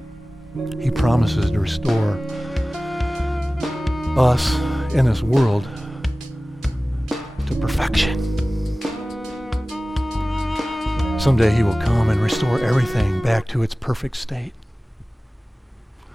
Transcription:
0.00 0.50 D#3 medium
0.00 0.53 F#3 medium
0.00 0.13 C#4 medium
0.00 0.51 D#4 medium
0.00 0.55 C#5 medium
0.00 0.52 F5 medium
0.54 0.94 D#3 medium
0.54 0.96 D#4 medium
0.54 0.98 F4 medium
0.54 1.00 F#4 medium
0.59 1.01 C#5 medium
0.95 3.54 D#3 medium
0.95 3.55 D#4 medium
0.95 closed hi-hat medium
0.99 1.77 D#2 loud
0.99 3.57 F#3 medium
0.99 3.56 F4 medium
0.99 kick loud
1.04 3.59 C#5 medium
1.42 kick medium
1.42 closed hi-hat medium
1.85 2.70 C#4 medium
1.85 snare loud
1.85 closed hi-hat medium
1.90 clap medium
2.29 snare soft
2.29 closed hi-hat medium
2.57 kick medium
2.57 closed hi-hat soft
2.73 3.51 F4 loud
2.73 closed hi-hat medium
3.00 kick medium
3.15 closed hi-hat medium
3.19 3.57 C#2 medium
3.42 closed hi-hat soft
3.57 4.46 D#3 soft
3.57 4.47 D#4 soft
3.57 3.64 F4 medium
3.57 closed hi-hat medium
3.61 4.32 D#4 loud
3.61 4.48 F4 soft
3.61 4.48 F#4 soft
3.61 4.49 C#5 soft
3.61 snare loud
3.61 clap medium
3.87 kick loud
4.03 4.49 D#2 medium
4.03 closed hi-hat soft
4.34 5.16 D#4 medium
4.44 7.46 C#3 medium
4.44 7.47 C#4 medium
4.44 kick loud
4.44 closed hi-hat medium
4.48 5.25 C#2 loud
4.48 7.49 E3 medium
4.48 7.48 D#4 medium
4.53 4.58 A#4 medium
4.59 7.53 B4 medium
4.90 closed hi-hat medium
5.33 snare loud
5.33 closed hi-hat medium
5.38 clap medium
5.76 closed hi-hat medium
6.04 kick medium
6.04 closed hi-hat soft
6.21 closed hi-hat medium
6.63 7.04 B1 medium
6.63 kick medium
6.63 closed hi-hat medium
7.08 snare loud
7.08 closed hi-hat medium
7.12 clap medium
7.38 7.54 C#2 medium
7.38 snare soft
7.50 7.91 A1 medium
7.50 7.94 C#3 medium
7.50 7.95 C#4 medium
7.50 7.93 D#4 medium
7.50 7.96 E4 medium
7.50 closed hi-hat medium
7.55 7.97 C#5 medium
7.92 10.94 G#3 medium
7.92 10.95 D#4 medium
7.92 kick loud
7.92 closed hi-hat medium
7.92 maracas medium
7.96 8.73 G#1 loud
7.96 10.96 F#4 medium
7.96 10.97 A#4 medium
8.01 10.98 B4 medium
8.24 maracas soft
8.37 kick medium
8.37 closed hi-hat medium
8.66 maracas soft
8.81 9.66 B3 medium
8.81 finger snap medium
8.81 snare loud
8.81 closed hi-hat medium
8.81 maracas medium
8.86 clap medium
9.10 maracas soft
9.24 snare soft
9.24 closed hi-hat medium
9.52 kick medium
9.52 maracas soft
9.69 11.35 D#4 loud
9.69 closed hi-hat medium
9.69 maracas medium
9.96 kick medium
9.96 maracas soft
10.11 10.52 F#1 medium
10.11 closed hi-hat medium
10.11 maracas soft
10.38 closed hi-hat soft
10.38 maracas soft
10.56 finger snap medium
10.56 snare loud
10.56 closed hi-hat medium
10.56 maracas medium
10.60 clap medium
10.81 maracas soft
10.86 10.99 G#1 medium
10.86 snare soft
10.96 13.11 D#3 medium
10.96 13.12 D#4 medium
10.96 kick medium
10.96 closed hi-hat soft
11.01 12.16 D#2 medium
11.01 13.14 F#3 medium
11.01 13.13 F5 medium
11.05 13.15 C#5 medium
11.27 maracas soft
11.40 11.47 F#4 medium
11.40 closed hi-hat medium
11.40 maracas medium
11.45 11.90 F4 loud
11.71 maracas soft
11.85 13.42 F#4 loud
11.85 kick loud
11.85 closed hi-hat medium
12.13 maracas soft
12.29 finger snap medium
12.29 snare loud
12.29 closed hi-hat medium
12.29 maracas medium
12.33 clap medium
12.57 maracas soft
12.72 closed hi-hat medium
13.00 kick medium
13.00 maracas soft

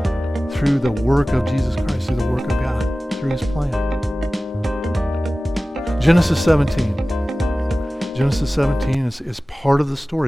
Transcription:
0.00 0.24 C5 medium
0.00 0.23 D#5 medium
0.04 0.46 D#2 loud
0.04 0.18 G3 medium
0.04 1.20 A#3 medium
0.04 1.21 D#4 medium
0.04 1.21 G4 medium
0.04 1.21 D5 loud
0.04 kick loud
0.04 closed hi-hat medium
0.24 muted clean electric guitar stroke soft
0.35 0.49 A#3 medium
0.35 closed hi-hat medium
0.55 kick medium
0.55 closed hi-hat soft
0.66 muted clean electric guitar stroke soft
0.66 snare loud
0.66 closed hi-hat medium
0.86 0.91 A#1 soft
0.86 0.93 C4 medium
0.97 1.22 A#1 loud
0.97 1.10 A#3 medium
0.97 closed hi-hat medium
1.17 closed hi-hat soft
1.27 1.52 F2 loud
1.27 2.14 G#3 medium
1.27 2.14 D#4 medium
1.27 2.15 F4 medium
1.27 2.15 C5 loud
1.27 kick medium
1.27 closed hi-hat medium
1.47 1.54 C4 medium
1.58 1.83 D#2 medium
1.58 muted clean electric guitar stroke soft
1.58 kick loud
1.58 closed hi-hat medium
1.77 1.85 D#4 medium
1.77 kick medium
1.77 closed hi-hat soft
1.89 2.05 F2 medium
1.89 snare loud
1.89 closed hi-hat medium
2.08 2.16 C4 medium
2.08 kick loud
2.19 2.35 C#2 medium
2.19 2.48 G#3 medium
2.19 2.48 D#4 medium
2.19 2.49 F4 medium
2.19 2.49 C5 medium
2.19 muted clean electric guitar stroke soft
2.19 closed hi-hat medium
2.39 2.46 C4 medium
2.39 closed hi-hat medium
2.50 2.91 C2 loud
2.50 3.66 A#3 medium
2.50 2.63 C4 medium
2.50 3.66 D#4 medium
2.50 3.66 G4 medium
2.50 3.66 C5 loud
2.50 kick loud
2.50 closed hi-hat medium
2.70 muted clean electric guitar stroke soft
2.81 2.94 A#3 medium
2.81 kick medium
2.81 closed hi-hat medium
3.00 closed hi-hat soft
3.11 muted clean electric guitar stroke soft
3.11 snare loud
3.11 closed hi-hat medium
3.31 3.36 G1 soft
3.31 3.38 C4 medium
3.42 3.67 G1 loud
3.42 3.55 A#3 medium
3.42 kick medium
3.42 snare medium
3.42 closed hi-hat medium
3.62 closed hi-hat medium
3.72 3.97 G#1 loud
3.72 4.59 G#3 medium
3.72 4.59 D#4 medium
3.72 4.60 G4 medium
3.72 4.60 C5 loud
3.72 closed hi-hat medium
3.92 3.99 C4 medium
4.03 4.28 G#1 medium
4.03 muted clean electric guitar stroke soft
4.03 kick loud
4.03 closed hi-hat medium
4.23 4.30 D#4 medium
4.23 closed hi-hat medium
4.33 muted clean electric guitar stroke soft
4.33 snare loud
4.33 closed hi-hat medium
4.54 4.63 G#2 medium
4.64 4.93 G#3 medium
4.64 4.78 C4 medium
4.64 4.93 D#4 medium
4.64 4.94 G4 medium
4.64 4.94 C5 medium
4.64 kick medium
4.64 closed hi-hat medium
4.84 4.93 E2 medium
4.84 4.91 A#3 medium
4.84 closed hi-hat soft
4.95 5.35 D#2 loud
4.95 5.08 G3 medium
4.95 6.11 A#3 medium
4.95 6.11 D#4 medium
4.95 6.11 G4 medium
4.95 5.57 D5 medium
4.95 kick loud
4.95 closed hi-hat medium
5.15 muted clean electric guitar stroke soft
5.26 5.39 A#3 medium
5.26 closed hi-hat medium
5.45 kick medium
5.45 closed hi-hat soft
5.56 5.76 D#5 medium
5.56 5.75 G5 medium
5.56 muted clean electric guitar stroke soft
5.56 snare loud
5.56 closed hi-hat medium
5.76 5.81 A#1 soft
5.76 5.83 C4 medium
5.76 5.87 D5 medium
5.76 5.87 F5 medium
5.87 6.12 A#1 loud
5.87 6.00 A#3 medium
5.87 6.07 C5 medium
5.87 6.06 D#5 medium
5.87 closed hi-hat medium
6.06 6.37 A#4 medium
6.06 6.36 D5 medium
6.06 snare medium
6.06 closed hi-hat soft
6.17 6.42 F2 loud
6.17 6.26 G3 medium
6.17 7.05 D#4 medium
6.17 7.05 F4 medium
6.17 7.05 C5 loud
6.17 kick medium
6.17 closed hi-hat medium
6.25 7.08 G#3 medium
6.37 6.44 C4 medium
6.48 6.73 D#2 medium
6.48 muted clean electric guitar stroke soft
6.48 kick loud
6.48 closed hi-hat medium
6.68 6.75 D#4 medium
6.68 kick medium
6.68 closed hi-hat soft
6.79 6.95 F2 medium
6.79 snare loud
6.79 closed hi-hat medium
6.98 7.06 C4 medium
6.98 kick medium
7.09 7.25 C#2 medium
7.09 7.38 G#3 medium
7.09 7.39 D#4 medium
7.09 7.39 F4 medium
7.09 7.39 C5 medium
7.09 muted clean electric guitar stroke soft
7.09 closed hi-hat medium
7.29 7.36 C4 medium
7.29 closed hi-hat soft
7.40 7.80 C2 loud
7.40 8.56 A#3 medium
7.40 7.53 C4 medium
7.40 8.56 D#4 medium
7.40 8.56 G4 medium
7.40 8.57 C5 loud
7.40 kick loud
7.40 closed hi-hat medium
7.60 muted clean electric guitar stroke soft
7.71 7.84 A#3 medium
7.71 kick medium
7.71 closed hi-hat medium
7.90 closed hi-hat medium
8.01 muted clean electric guitar stroke soft
8.01 snare loud
8.01 closed hi-hat medium
8.21 8.26 G1 soft
8.21 8.28 C4 medium
8.32 8.56 G1 loud
8.32 8.45 A#3 medium
8.32 kick medium
8.32 snare medium
8.32 closed hi-hat medium
8.52 closed hi-hat soft
8.63 8.87 G#1 loud
8.63 8.95 G#3 medium
8.63 8.95 D#4 medium
8.63 8.93 G4 medium
8.63 8.94 C5 medium
8.63 closed hi-hat medium
8.82 8.90 C4 medium

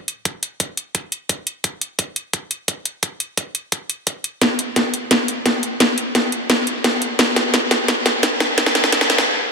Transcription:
0.08 closed hi-hat medium
0.25 kick loud
0.25 closed hi-hat medium
0.43 closed hi-hat medium
0.60 kick loud
0.60 closed hi-hat loud
0.77 closed hi-hat medium
0.95 kick loud
0.95 closed hi-hat loud
1.12 closed hi-hat medium
1.29 kick loud
1.29 closed hi-hat loud
1.47 closed hi-hat medium
1.64 kick loud
1.64 closed hi-hat medium
1.81 closed hi-hat medium
1.99 kick loud
1.99 closed hi-hat medium
2.16 closed hi-hat medium
2.33 kick medium
2.33 closed hi-hat medium
2.51 closed hi-hat medium
2.68 kick medium
2.68 closed hi-hat loud
2.85 closed hi-hat medium
3.03 kick loud
3.03 closed hi-hat medium
3.20 closed hi-hat medium
3.37 kick loud
3.37 closed hi-hat medium
3.55 closed hi-hat medium
3.72 kick loud
3.72 closed hi-hat medium
3.90 closed hi-hat medium
4.07 kick loud
4.07 closed hi-hat medium
4.24 closed hi-hat medium
4.42 kick loud
4.42 snare soft
4.42 closed hi-hat medium
4.59 closed hi-hat medium
4.76 kick loud
4.76 snare soft
4.76 closed hi-hat medium
4.94 closed hi-hat medium
5.11 kick medium
5.11 snare medium
5.11 closed hi-hat medium
5.28 closed hi-hat medium
5.46 kick loud
5.46 snare medium
5.46 closed hi-hat medium
5.63 closed hi-hat medium
5.80 kick loud
5.80 snare medium
5.80 closed hi-hat medium
5.98 closed hi-hat medium
6.15 kick loud
6.15 snare medium
6.15 closed hi-hat medium
6.32 closed hi-hat medium
6.50 kick loud
6.50 snare medium
6.50 closed hi-hat medium
6.67 closed hi-hat medium
6.84 kick loud
6.84 snare medium
6.84 closed hi-hat medium
7.02 closed hi-hat medium
7.19 kick loud
7.19 snare medium
7.19 closed hi-hat medium
7.36 snare medium
7.36 closed hi-hat medium
7.54 kick loud
7.54 snare medium
7.54 closed hi-hat medium
7.71 snare medium
7.71 closed hi-hat medium
7.88 kick loud
7.88 snare medium
7.88 closed hi-hat medium
8.06 snare medium
8.06 closed hi-hat medium
8.23 kick loud
8.23 snare medium
8.23 closed hi-hat medium
8.40 snare medium
8.40 closed hi-hat medium
8.58 kick loud
8.58 snare loud
8.58 closed hi-hat medium
8.66 snare medium
8.75 snare medium
8.75 closed hi-hat medium
8.84 snare medium
8.92 kick loud
8.92 snare loud
8.92 closed hi-hat medium
9.01 snare medium
9.10 snare loud
9.10 closed hi-hat medium
9.18 snare medium

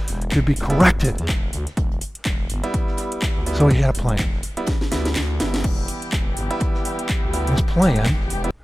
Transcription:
0.08 0.30 E1 loud
0.08 snare soft
0.08 closed hi-hat medium
0.08 open hi-hat loud
0.22 closed hi-hat soft
0.31 0.54 E1 loud
0.31 kick loud
0.31 snare loud
0.31 clap loud
0.31 closed hi-hat medium
0.46 snare soft
0.56 0.92 E1 loud
0.56 closed hi-hat medium
0.56 open hi-hat medium
0.70 0.82 G3 medium
0.70 0.82 B3 medium
0.70 0.82 E4 loud
0.70 closed hi-hat medium
0.80 kick loud
0.80 closed hi-hat medium
0.94 1.16 F1 medium
1.04 closed hi-hat medium
1.04 open hi-hat loud
1.18 1.27 E2 medium
1.18 closed hi-hat medium
1.28 1.51 E1 loud
1.28 kick loud
1.28 snare loud
1.28 clap loud
1.28 closed hi-hat medium
1.53 1.64 D2 loud
1.53 closed hi-hat medium
1.53 open hi-hat medium
1.67 snare soft
1.67 closed hi-hat medium
1.77 2.00 E1 loud
1.77 kick loud
1.77 closed hi-hat medium
1.92 closed hi-hat soft
2.01 closed hi-hat medium
2.01 open hi-hat loud
2.15 closed hi-hat medium
2.25 2.48 E1 medium
2.25 kick loud
2.25 snare loud
2.25 clap loud
2.25 closed hi-hat medium
2.49 2.61 G1 loud
2.49 closed hi-hat medium
2.49 open hi-hat medium
2.63 3.44 G3 loud
2.63 3.44 B3 medium
2.63 3.44 E4 loud
2.63 closed hi-hat medium
2.74 kick loud
2.74 closed hi-hat medium
2.88 snare medium
2.97 snare medium
2.97 closed hi-hat medium
2.97 open hi-hat loud
3.12 closed hi-hat medium
3.22 kick loud
3.22 snare loud
3.22 clap loud
3.22 closed hi-hat medium
3.36 3.69 D2 medium
3.46 3.69 G3 medium
3.46 3.69 B3 medium
3.46 3.69 E4 medium
3.46 closed hi-hat medium
3.46 open hi-hat medium
3.60 closed hi-hat soft
3.60 closed hi-hat medium
3.71 kick loud
3.71 closed hi-hat medium
3.84 snare soft
3.94 4.17 E1 loud
3.94 snare soft
3.94 closed hi-hat medium
3.94 open hi-hat loud
4.09 closed hi-hat medium
4.19 4.42 E1 medium
4.19 kick loud
4.19 snare loud
4.19 clap loud
4.19 closed hi-hat loud
4.19 closed hi-hat medium
4.33 snare soft
4.43 closed hi-hat medium
4.43 open hi-hat medium
4.57 4.69 G3 medium
4.57 4.69 B3 medium
4.57 4.69 E4 medium
4.57 closed hi-hat medium
4.66 kick loud
4.66 snare medium
4.66 closed hi-hat medium
4.81 snare medium
4.91 5.14 D2 medium
4.91 5.07 G3 medium
4.91 5.07 B3 medium
4.91 5.07 E4 loud
4.91 snare medium
4.91 closed hi-hat medium
4.91 open hi-hat loud
5.05 snare medium
5.05 closed hi-hat medium
5.16 5.38 D2 loud
5.16 snare medium
5.16 snare loud
5.16 clap loud
5.16 closed hi-hat medium
5.40 5.63 G1 loud
5.40 6.47 G3 medium
5.40 6.47 B3 medium
5.40 6.47 E4 medium
5.40 snare medium
5.40 closed hi-hat medium
5.40 open hi-hat medium
5.53 snare soft
5.53 snare medium
5.53 closed hi-hat medium
5.64 5.87 E1 loud
5.64 8.51 E3 medium
5.64 8.51 B3 medium
5.64 8.51 G4 medium
5.64 kick loud
5.64 closed hi-hat medium
5.64 crash medium
5.78 closed hi-hat soft
5.88 closed hi-hat medium
5.88 open hi-hat loud
6.02 closed hi-hat medium
6.12 6.35 E1 medium
6.12 kick loud
6.12 snare loud
6.12 clap loud
6.12 closed hi-hat medium
6.37 6.48 G1 loud
6.37 closed hi-hat medium
6.37 open hi-hat medium
6.50 7.31 G3 medium
6.50 7.31 B3 medium
6.50 7.31 E4 loud
6.50 closed hi-hat medium
6.60 kick loud
6.60 closed hi-hat medium
6.75 snare medium
6.85 closed hi-hat medium
6.85 open hi-hat loud
6.99 closed hi-hat medium
7.09 kick loud
7.09 snare loud
7.09 clap loud
7.09 closed hi-hat medium
7.23 7.56 D2 loud
7.33 7.56 G3 medium
7.33 7.56 B3 medium
7.33 7.56 E4 medium
7.33 closed hi-hat medium
7.33 open hi-hat medium
7.47 closed hi-hat soft
7.47 closed hi-hat medium
7.58 kick loud
7.58 closed hi-hat medium
7.72 snare soft
7.82 8.04 E1 loud
7.82 snare soft
7.82 closed hi-hat medium
7.82 open hi-hat loud
7.96 closed hi-hat medium
8.05 8.29 E1 medium
8.05 kick loud
8.05 snare loud
8.05 clap loud
8.05 closed hi-hat medium
8.21 snare soft
8.29 8.51 E1 loud
8.29 closed hi-hat medium
8.29 open hi-hat loud
8.44 8.51 G3 medium
8.44 8.51 B3 medium
8.44 8.51 E4 loud
8.44 closed hi-hat medium

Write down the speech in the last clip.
could be corrected. So He had a plan. And His plan,